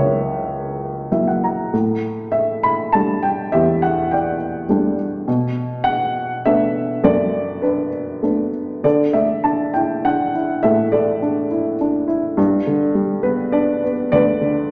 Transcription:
0.00 1.69 C#2 medium
0.00 1.75 F#2 medium
0.00 1.08 F#3 soft
0.00 1.08 A#3 soft
0.00 1.08 E4 soft
0.00 1.75 A#4 medium
0.00 1.08 C#5 medium
0.00 1.12 E5 medium
0.00 1.28 F#5 medium
1.12 1.71 F#3 soft
1.12 1.71 A#3 soft
1.12 1.72 E4 soft
1.12 1.26 E5 soft
1.28 1.42 F#5 soft
1.44 1.72 A#5 soft
1.73 3.48 A2 soft
2.32 2.64 E5 medium
2.63 2.94 B5 medium
2.92 4.66 G3 soft
2.92 4.66 A3 soft
2.92 4.66 D4 soft
2.92 3.23 A5 medium
3.23 3.53 G5 medium
3.52 5.24 E2 medium
3.52 4.36 G4 medium
3.52 3.82 E5 medium
3.82 4.12 F#5 medium
4.11 4.95 D5 soft
4.11 4.94 G5 medium
4.69 5.25 G3 soft
4.69 5.26 A3 soft
4.69 5.26 D4 soft
5.28 6.99 B2 medium
5.84 6.40 F#5 medium
6.46 8.20 A3 soft
6.46 8.20 B3 soft
6.46 7.62 D4 soft
6.46 7.05 E5 medium
7.04 8.82 F#2 medium
7.04 7.89 A4 medium
7.04 7.59 D5 medium
7.62 8.22 D4 soft
7.62 8.50 B4 medium
8.22 8.83 A3 soft
8.22 8.83 B3 soft
8.22 8.83 D4 soft
8.84 10.59 D3 soft
8.84 9.72 A4 soft
8.84 9.16 D5 medium
9.13 10.30 A3 soft
9.13 9.42 E5 medium
9.44 10.04 D4 soft
9.44 9.72 A5 medium
9.74 10.34 E4 soft
9.74 10.05 G5 medium
10.05 11.18 D4 soft
10.05 10.65 F#5 medium
10.35 11.47 E4 soft
10.63 12.33 A2 medium
10.63 10.92 A4 medium
10.63 10.93 E5 medium
10.92 12.05 A3 soft
10.92 11.76 A4 soft
10.92 11.75 D5 medium
11.22 11.79 D4 soft
11.51 12.06 E4 soft
11.81 12.36 D4 soft
12.08 12.36 E4 soft
12.37 14.09 G2 medium
12.67 13.80 D3 soft
12.95 14.09 G3 soft
13.23 13.82 B3 medium
13.23 13.54 B4 medium
13.52 14.68 D4 medium
13.52 14.08 D5 medium
13.84 14.71 B3 soft
14.12 14.71 D2 medium
14.12 14.71 B4 medium
14.12 14.71 D5 medium
14.41 14.71 D3 soft

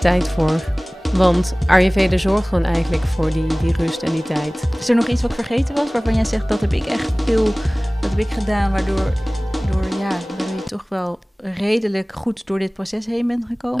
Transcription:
0.02 0.47 G1 loud
0.02 closed hi-hat medium
0.10 1.60 A4 medium
0.10 1.60 A#4 medium
0.10 1.60 F5 medium
0.10 4.59 G5 medium
0.10 snare medium
0.21 snare loud
0.30 closed hi-hat medium
0.40 snare soft
0.49 snare loud
0.59 closed hi-hat medium
0.68 0.77 G1 loud
0.78 snare medium
0.86 closed hi-hat medium
1.05 1.60 A#1 medium
1.05 snare loud
1.05 closed hi-hat medium
1.15 snare loud
1.15 closed hi-hat medium
1.24 snare loud
1.24 closed hi-hat medium
1.34 snare loud
1.34 closed hi-hat medium
1.62 2.55 A1 loud
1.62 4.61 A4 medium
1.62 4.61 B4 medium
1.62 4.61 C5 medium
1.62 kick loud
1.62 closed hi-hat medium
1.72 snare soft
1.81 closed hi-hat medium
1.99 snare loud
1.99 closed hi-hat medium
2.10 kick medium
2.18 closed hi-hat medium
2.28 snare medium
2.37 closed hi-hat loud
2.56 2.92 A1 medium
2.75 snare loud
2.75 closed hi-hat medium
2.85 snare medium
2.94 3.59 A1 medium
2.94 snare loud
2.94 closed hi-hat medium
3.04 kick medium
3.13 closed hi-hat medium
3.23 snare medium
3.32 closed hi-hat medium
3.50 snare loud
3.50 closed hi-hat medium
3.61 kick medium
3.69 3.78 A1 loud
3.69 kick loud
3.69 closed hi-hat medium
3.79 snare medium
3.88 snare loud
3.88 closed hi-hat medium
4.07 snare loud
4.17 closed hi-hat medium
4.26 snare soft
4.36 snare loud
4.44 closed hi-hat medium
4.55 snare soft
4.63 6.13 G4 medium
4.63 6.13 D5 medium
4.63 6.13 E5 medium
4.63 6.13 F#5 medium
4.63 kick loud
4.63 closed hi-hat medium
4.74 snare soft
4.82 closed hi-hat medium
5.01 snare loud
5.01 closed hi-hat medium
5.11 kick loud
5.20 5.29 E1 loud
5.20 closed hi-hat medium
5.30 snare medium
5.39 closed hi-hat medium
5.58 kick loud
5.58 closed hi-hat medium
5.77 snare loud
5.77 closed hi-hat medium
5.87 snare medium
5.96 closed hi-hat medium
6.05 6.51 G1 loud
6.05 snare soft
6.14 10.63 A4 medium
6.14 7.64 A#4 medium
6.14 7.64 F5 medium
6.14 10.63 G5 medium
6.14 kick loud
6.14 closed hi-hat medium
6.25 snare medium
6.33 closed hi-hat medium
6.52 snare loud
6.52 closed hi-hat medium
6.62 kick medium
6.71 6.80 G1 loud
6.71 kick loud
6.71 closed hi-hat medium
6.81 snare medium
6.90 snare medium
6.90 closed hi-hat medium
6.95 snare medium
6.95 closed hi-hat medium
7.00 snare loud
7.00 closed hi-hat medium
7.04 snare medium
7.04 closed hi-hat medium
7.08 7.48 A1 loud
7.08 closed hi-hat medium
7.19 snare loud
7.27 snare loud
7.27 closed hi-hat medium
7.38 snare loud
7.38 closed hi-hat medium
7.46 7.63 F1 medium
7.46 snare loud
7.46 closed hi-hat medium
7.57 snare loud
7.57 closed hi-hat medium
7.65 8.58 A1 loud
7.65 10.64 B4 medium
7.65 10.64 C5 medium
7.65 kick loud
7.65 closed hi-hat medium
7.76 snare soft
7.84 closed hi-hat medium
8.03 snare loud
8.03 closed hi-hat loud
8.13 kick medium
8.22 closed hi-hat medium
8.32 snare medium
8.40 closed hi-hat medium
8.60 8.96 A1 medium
8.78 snare loud
8.78 closed hi-hat medium
8.89 snare medium
8.97 9.63 A1 medium
8.97 snare loud
8.97 closed hi-hat medium
9.08 kick medium
9.16 closed hi-hat medium
9.27 snare medium
9.35 closed hi-hat medium
9.54 snare loud
9.54 closed hi-hat medium
9.64 kick loud
9.73 9.82 A1 loud
9.73 kick loud
9.73 closed hi-hat medium
9.83 snare medium
9.92 snare loud
9.92 closed hi-hat medium
10.11 snare loud
10.21 closed hi-hat medium
10.30 snare soft
10.40 snare loud
10.48 closed hi-hat medium
10.59 snare soft

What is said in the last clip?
tijd voor. Want Ayurveda zorgt gewoon eigenlijk voor die, die rust en die tijd. Is er nog iets wat ik vergeten was, waarvan jij zegt, dat heb ik echt veel, dat heb ik gedaan, waardoor, door, ja, waardoor je toch wel redelijk goed door dit proces heen bent gekomen?